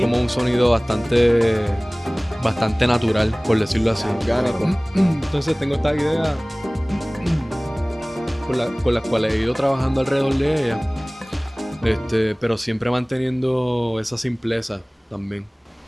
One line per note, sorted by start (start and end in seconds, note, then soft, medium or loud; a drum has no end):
0.00 0.35 G1 medium
0.00 0.50 A#3 loud
0.00 0.06 A#3 loud
0.00 0.14 D#4 loud
0.00 0.50 D#4 medium
0.00 0.14 F4 loud
0.00 0.50 F4 loud
0.00 1.37 A#4 medium
0.00 0.14 A#4 loud
0.00 0.50 D5 medium
0.00 0.15 D5 loud
0.00 3.66 F5 medium
0.00 1.39 D6 medium
0.00 closed hi-hat medium
0.00 high bongo medium
0.00 cabasa medium
0.00 shaker soft
0.14 0.23 C4 medium
0.14 kick loud
0.14 snare loud
0.14 closed hi-hat medium
0.14 cabasa medium
0.14 shaker soft
0.27 0.36 D4 loud
0.27 0.39 D#4 medium
0.27 0.39 F4 medium
0.27 0.40 A#4 medium
0.27 0.40 D5 loud
0.27 cabasa soft
0.39 0.50 C2 medium
0.39 0.49 A#3 loud
0.39 cross-stick medium
0.39 open hi-hat loud
0.39 ride medium
0.39 high bongo medium
0.39 shaker medium
0.53 0.65 A#3 medium
0.53 0.65 D4 medium
0.53 0.66 D#4 medium
0.53 0.66 F4 medium
0.53 0.61 G4 loud
0.53 muted clean electric guitar stroke soft
0.53 closed hi-hat medium
0.53 high conga medium
0.53 cabasa medium
0.53 shaker soft
0.65 0.69 D4 medium
0.65 muted fingered electric bass stroke soft
0.65 kick loud
0.65 closed hi-hat medium
0.65 high bongo medium
0.65 cabasa medium
0.65 shaker soft
0.79 1.11 C2 medium
0.79 0.86 A#3 medium
0.79 closed hi-hat soft
0.79 cabasa soft
0.90 0.99 A#3 medium
0.90 0.96 C4 medium
0.90 0.99 D4 medium
0.90 1.04 D#4 loud
0.90 1.00 D#4 medium
0.90 1.04 F4 loud
0.90 1.00 F4 loud
0.90 1.05 A#4 loud
0.90 1.05 D5 loud
0.90 open hi-hat loud
0.90 ride medium
0.90 shaker medium
1.04 1.07 D4 loud
1.04 closed hi-hat medium
1.04 high bongo medium
1.04 low conga medium
1.04 cabasa medium
1.04 shaker soft
1.15 1.27 G1 loud
1.15 1.25 A#3 medium
1.15 muted clean electric guitar stroke soft
1.15 kick loud
1.15 snare loud
1.15 closed hi-hat medium
1.15 cabasa medium
1.15 shaker soft
1.29 1.37 C4 loud
1.29 1.41 D#4 medium
1.29 1.39 F4 medium
1.29 1.40 A#4 medium
1.29 1.42 F5 loud
1.29 closed hi-hat soft
1.29 high bongo medium
1.29 cabasa soft
1.40 1.61 F1 medium
1.40 3.68 G#3 medium
1.40 1.92 F4 loud
1.40 1.50 F4 loud
1.40 1.92 G4 medium
1.40 1.92 G#4 medium
1.40 1.92 D#5 loud
1.40 3.67 G5 medium
1.40 3.68 D#6 loud
1.40 cross-stick medium
1.40 open hi-hat loud
1.40 ride medium
1.40 shaker medium
1.55 1.60 C4 medium
1.55 closed hi-hat medium
1.55 cabasa medium
1.55 shaker soft
1.66 2.01 F1 loud
1.66 1.76 G#3 loud
1.66 1.70 C4 medium
1.66 1.76 C4 medium
1.66 1.76 D#4 medium
1.66 1.76 G4 loud
1.66 kick loud
1.66 closed hi-hat medium
1.66 high bongo medium
1.66 cabasa medium
1.66 shaker soft
1.80 1.88 D#4 medium
1.80 closed hi-hat soft
1.80 cabasa soft
1.80 shaker soft
1.92 1.98 F4 medium
1.92 open hi-hat loud
1.92 ride medium
1.92 high bongo medium
1.92 shaker medium
2.05 2.39 F2 medium
2.05 2.13 G#3 medium
2.05 2.13 C4 medium
2.05 2.09 C4 loud
2.05 2.14 D#4 medium
2.05 2.17 F4 loud
2.05 2.17 G4 loud
2.05 2.14 G4 medium
2.05 2.18 G#4 loud
2.05 2.18 D#5 loud
2.05 closed hi-hat medium
2.05 low conga medium
2.05 cabasa medium
2.05 shaker soft
2.17 2.27 D#4 medium
2.17 kick loud
2.17 snare loud
2.17 closed hi-hat medium
2.17 cabasa medium
2.17 shaker soft
2.30 2.42 F4 medium
2.30 2.39 F4 loud
2.30 2.43 G4 medium
2.30 2.43 G#4 medium
2.30 2.43 D#5 loud
2.30 closed hi-hat soft
2.30 high bongo medium
2.30 cabasa soft
2.30 shaker soft
2.43 2.54 F1 loud
2.43 2.52 C4 loud
2.43 open hi-hat loud
2.43 ride medium
2.43 shaker medium
2.56 2.91 G#3 loud
2.56 2.91 C4 medium
2.56 2.91 D#4 medium
2.56 2.64 C5 loud
2.56 2.91 G5 loud
2.56 muted clean electric guitar stroke soft
2.56 closed hi-hat medium
2.56 high bongo medium
2.56 high conga medium
2.56 cabasa medium
2.56 shaker soft
2.68 2.72 F4 medium
2.68 kick loud
2.68 closed hi-hat medium
2.68 cabasa medium
2.68 shaker soft
2.82 3.15 F1 medium
2.82 2.90 C4 medium
2.82 snare soft
2.82 closed hi-hat soft
2.82 low conga medium
2.82 cabasa soft
2.82 shaker soft
2.92 3.07 F4 loud
2.92 3.00 F4 medium
2.92 3.07 G4 loud
2.92 3.08 G#4 loud
2.92 3.08 D#5 loud
2.92 open hi-hat loud
2.92 ride medium
2.92 high bongo medium
2.92 shaker medium
3.07 3.15 C4 loud
3.07 cross-stick medium
3.07 open hi-hat medium
3.07 high conga medium
3.07 cabasa medium
3.07 shaker soft
3.18 3.39 D#2 medium
3.18 3.23 F4 medium
3.18 muted clean electric guitar stroke soft
3.18 kick loud
3.18 snare loud
3.18 closed hi-hat medium
3.18 high bongo medium
3.18 cabasa medium
3.18 shaker soft
3.32 3.38 C4 loud
3.32 3.69 F4 medium
3.32 3.70 G4 medium
3.32 3.70 G#4 medium
3.32 3.70 D#5 loud
3.32 cross-stick medium
3.32 closed hi-hat soft
3.32 cabasa soft
3.44 3.55 F1 medium
3.44 3.53 G#3 medium
3.44 3.54 C4 medium
3.44 3.54 D#4 medium
3.44 3.48 G#4 medium
3.44 3.54 G#4 loud
3.44 open hi-hat loud
3.44 ride medium
3.44 shaker medium
3.58 3.64 C4 medium
3.58 closed hi-hat medium
3.58 high bongo medium
3.58 low conga medium
3.58 cabasa medium
3.58 shaker soft
3.69 4.04 G1 medium
3.69 4.06 A#3 medium
3.69 4.06 D4 medium
3.69 4.06 F4 medium
3.69 4.06 G4 medium
3.69 5.71 A#4 medium
3.69 5.71 F5 medium
3.69 7.47 G5 medium
3.69 5.71 D6 medium
3.69 kick loud
3.69 closed hi-hat medium
3.69 crash loud
3.69 high bongo medium
3.69 cabasa medium
3.69 shaker soft
3.84 closed hi-hat soft
3.84 cabasa soft
3.84 shaker soft
3.94 4.15 F4 loud
3.94 4.15 G4 loud
3.94 4.15 A#4 loud
3.94 open hi-hat loud
3.94 shaker medium
4.09 4.42 G2 medium
4.09 4.57 A#3 medium
4.09 4.57 D4 medium
4.09 4.57 F4 medium
4.09 4.57 G4 loud
4.09 closed hi-hat medium
4.09 high bongo medium
4.09 cabasa medium
4.09 shaker soft
4.21 kick loud
4.21 snare loud
4.21 closed hi-hat medium
4.21 cabasa medium
4.21 shaker soft
4.34 4.78 F4 medium
4.34 4.79 G4 medium
4.34 4.79 C5 medium
4.34 high bongo soft
4.34 cabasa soft
4.34 shaker soft
4.46 4.57 G1 medium
4.46 cross-stick medium
4.46 open hi-hat loud
4.46 shaker medium
4.59 4.72 A#3 medium
4.59 4.72 D4 medium
4.59 4.72 F4 medium
4.59 4.72 G4 medium
4.59 closed hi-hat medium
4.59 high conga medium
4.59 cabasa medium
4.59 shaker soft
4.71 muted fingered electric bass stroke soft
4.71 kick loud
4.71 closed hi-hat medium
4.71 high bongo medium
4.71 cabasa medium
4.71 shaker soft
4.86 5.18 G1 medium
4.86 closed hi-hat soft
4.86 cabasa soft
4.86 shaker soft
4.96 5.06 A#3 medium
4.96 5.06 D4 medium
4.96 5.06 F4 medium
4.96 5.06 G4 medium
4.96 open hi-hat loud
4.96 high bongo medium
4.96 high conga medium
4.96 shaker medium
5.11 closed hi-hat medium
5.11 low conga medium
5.11 cabasa medium
5.11 shaker soft
5.22 5.33 D2 medium
5.22 muted clean electric guitar stroke soft
5.22 kick loud
5.22 snare loud
5.22 closed hi-hat medium
5.22 cabasa medium
5.22 shaker soft
5.36 muted clean electric guitar stroke medium
5.36 high bongo medium
5.36 cabasa soft
5.47 5.68 G1 medium
5.47 muted clean electric guitar stroke loud
5.47 cross-stick medium
5.47 open hi-hat loud
5.47 shaker medium
5.61 muted clean electric guitar stroke soft
5.61 closed hi-hat soft
5.61 high bongo medium
5.61 cabasa medium
5.61 shaker soft
5.72 6.08 G#1 loud
5.72 5.82 A#3 loud
5.72 5.82 C4 medium
5.72 5.83 D#4 medium
5.72 5.83 G4 loud
5.72 7.50 A#4 medium
5.72 7.50 C6 medium
5.72 kick loud
5.72 closed hi-hat medium
5.72 cabasa medium
5.72 shaker soft
5.87 closed hi-hat soft
5.87 cabasa soft
5.87 shaker soft
5.98 6.18 C4 loud
5.98 6.19 G4 loud
5.98 6.19 A#4 loud
5.98 open hi-hat loud
5.98 high bongo medium
5.98 shaker medium
6.12 6.46 G#2 medium
6.12 6.20 A#3 medium
6.12 6.20 C4 medium
6.12 6.20 D#4 medium
6.12 6.20 G4 medium
6.12 closed hi-hat medium
6.12 cabasa medium
6.12 shaker soft
6.24 kick loud
6.24 snare loud
6.24 closed hi-hat medium
6.24 high bongo medium
6.24 cabasa medium
6.24 shaker soft
6.38 6.82 C4 medium
6.38 6.82 G4 medium
6.38 6.83 A#4 medium
6.38 cabasa soft
6.38 shaker soft
6.50 6.61 G#1 medium
6.50 open hi-hat loud
6.50 shaker medium
6.63 6.97 A#3 medium
6.63 6.98 C4 medium
6.63 6.98 D#4 medium
6.63 6.98 G4 loud
6.63 closed hi-hat medium
6.63 high bongo medium
6.63 high conga medium
6.63 cabasa medium
6.63 shaker soft
6.75 kick loud
6.75 closed hi-hat medium
6.75 cabasa medium
6.75 shaker soft
6.89 7.22 G#1 medium
6.89 snare soft
6.89 closed hi-hat soft
6.89 high bongo soft
6.89 low conga loud
6.89 cabasa soft
6.89 shaker soft
7.00 7.49 G#3 medium
7.00 7.48 A#3 medium
7.00 7.48 C4 medium
7.00 7.49 D#4 medium
7.00 open hi-hat loud
7.00 shaker medium
7.14 cross-stick medium
7.14 closed hi-hat medium
7.14 high conga medium
7.14 cabasa medium
7.14 shaker soft
7.25 7.37 D#2 medium
7.25 muted clean electric guitar stroke soft
7.25 kick loud
7.25 snare loud
7.25 closed hi-hat medium
7.25 high bongo medium
7.25 cabasa medium
7.25 shaker soft
7.39 muted clean electric guitar stroke medium
7.39 cabasa soft
7.50 7.72 C2 medium
7.50 7.74 A#3 medium
7.50 7.93 D4 medium
7.50 7.74 D4 medium
7.50 7.93 D#4 medium
7.50 7.74 D#4 medium
7.50 7.93 F4 medium
7.50 7.74 G4 medium
7.50 9.53 A#4 medium
7.50 7.94 A#4 loud
7.50 11.80 F5 medium
7.50 9.53 D6 medium
7.50 open hi-hat loud
7.50 high bongo medium
7.50 shaker medium
7.65 closed hi-hat medium
7.65 low conga medium
7.65 cabasa medium
7.65 shaker soft
7.76 8.13 D#3 medium
7.76 8.12 A#3 medium
7.76 8.13 F4 medium
7.76 8.13 D5 medium
7.76 kick loud
7.76 closed hi-hat medium
7.76 cabasa medium
7.76 shaker soft
7.90 closed hi-hat soft
7.90 high bongo medium
7.90 cabasa soft
7.90 shaker soft
8.01 8.21 D4 loud
8.01 8.22 D#4 loud
8.01 8.22 F4 loud
8.01 8.22 A#4 loud
8.01 open hi-hat loud
8.01 shaker medium
8.15 8.64 D#3 medium
8.15 8.63 A#3 loud
8.15 8.64 F4 loud
8.15 8.63 D5 medium
8.15 closed hi-hat soft
8.15 high bongo soft
8.15 cabasa medium
8.15 shaker soft
8.27 kick loud
8.27 snare loud
8.27 closed hi-hat medium
8.27 cabasa medium
8.27 shaker soft
8.41 8.85 D4 medium
8.41 8.85 D#4 medium
8.41 8.86 F4 medium
8.41 8.86 A#4 medium
8.41 cabasa soft
8.41 shaker soft
8.52 cross-stick medium
8.52 open hi-hat loud
8.52 high bongo medium
8.52 shaker medium
8.66 8.79 A#3 medium
8.66 8.79 D4 medium
8.66 8.79 D#4 medium
8.66 8.79 F4 medium
8.66 closed hi-hat soft
8.66 high conga medium
8.66 cabasa medium
8.66 shaker soft
8.78 kick loud
8.78 closed hi-hat medium
8.78 high bongo medium
8.78 cabasa medium
8.78 shaker soft
8.92 closed hi-hat soft
8.92 cabasa soft
8.92 shaker soft
9.03 9.13 A#3 medium
9.03 9.13 D4 medium
9.03 9.13 D#4 medium
9.03 9.13 F4 loud
9.03 open hi-hat loud
9.03 high conga medium
9.03 shaker medium
9.17 closed hi-hat medium
9.17 high bongo medium
9.17 low conga medium
9.17 cabasa medium
9.17 shaker soft
9.29 muted clean electric guitar stroke soft
9.29 kick loud
9.29 snare loud
9.29 closed hi-hat medium
9.29 cabasa medium
9.29 shaker soft
9.42 muted clean electric guitar stroke medium
9.42 high bongo medium
9.42 cabasa soft
9.54 9.96 F3 medium
9.54 11.81 G#3 medium
9.54 9.96 D#4 medium
9.54 9.97 G4 medium
9.54 9.97 G#4 loud
9.54 11.81 G5 medium
9.54 11.81 D#6 medium
9.54 cross-stick medium
9.54 open hi-hat loud
9.54 shaker medium
9.68 closed hi-hat soft
9.68 cabasa medium
9.68 shaker soft
9.79 9.89 G#3 medium
9.79 9.89 C4 medium
9.79 9.89 D#4 medium
9.79 9.89 G4 loud
9.79 kick loud
9.79 closed hi-hat medium
9.79 high bongo medium
9.79 cabasa medium
9.79 shaker soft
9.94 closed hi-hat soft
9.94 cabasa soft
9.94 shaker soft
10.04 10.25 F3 loud
10.04 10.25 D#4 loud
10.04 10.26 G4 loud
10.04 10.26 G#4 loud
10.04 open hi-hat loud
10.04 high bongo medium
10.04 shaker medium
10.19 10.27 G#3 medium
10.19 10.27 C4 medium
10.19 10.27 D#4 medium
10.19 10.27 G4 medium
10.19 closed hi-hat soft
10.19 cabasa medium
10.19 shaker soft
10.31 kick loud
10.31 snare loud
10.31 closed hi-hat medium
10.31 cabasa medium
10.31 shaker soft
10.44 10.88 F3 medium
10.44 10.89 D#4 medium
10.44 10.89 G4 medium
10.44 10.89 G#4 medium
10.44 high bongo medium
10.44 cabasa soft
10.44 shaker soft
10.56 open hi-hat loud
10.56 shaker medium
10.69 11.04 G#3 medium
10.69 11.04 C4 medium
10.69 11.05 D#4 medium
10.69 11.05 G5 medium
10.69 closed hi-hat soft
10.69 high bongo soft
10.69 high conga medium
10.69 cabasa medium
10.69 shaker soft
10.81 kick loud
10.81 closed hi-hat medium
10.81 cabasa medium
10.81 shaker soft
10.96 snare soft
10.96 closed hi-hat soft
10.96 low conga medium
10.96 cabasa soft
10.96 shaker soft
11.07 open hi-hat loud
11.07 high bongo medium
11.07 shaker medium
11.20 cross-stick medium
11.20 closed hi-hat medium
11.20 high conga medium
11.20 cabasa medium
11.20 shaker soft
11.31 muted clean electric guitar stroke soft
11.31 kick loud
11.31 snare loud
11.31 closed hi-hat medium
11.31 high bongo soft
11.31 cabasa medium
11.31 shaker soft
11.46 muted clean electric guitar stroke medium
11.46 cabasa soft
11.46 shaker soft
11.57 11.67 G#3 medium
11.57 11.67 C4 medium
11.57 11.67 D#4 medium
11.57 11.67 G#4 loud
11.57 muted clean electric guitar stroke loud
11.57 open hi-hat loud
11.57 shaker medium
11.71 muted clean electric guitar stroke soft
11.71 closed hi-hat soft
11.71 high bongo medium
11.71 low conga medium
11.71 cabasa medium
11.71 shaker soft
11.82 12.07 C2 medium
11.82 12.02 A#3 medium
11.82 12.07 D4 medium
11.82 12.03 D4 medium
11.82 12.07 D#4 medium
11.82 12.03 D#4 medium
11.82 12.07 F4 medium
11.82 12.04 F4 medium
11.82 12.07 A#4 medium
11.82 12.07 D#5 medium
11.82 12.07 F5 medium
11.82 12.07 D6 medium
11.82 kick loud
11.82 floor tom loud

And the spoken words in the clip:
Como un sonido bastante, bastante natural, por decirlo así. Orgánico. Entonces tengo esta idea con, la- con las cuales he ido trabajando alrededor de ella. Este, pero siempre manteniendo esa simpleza también.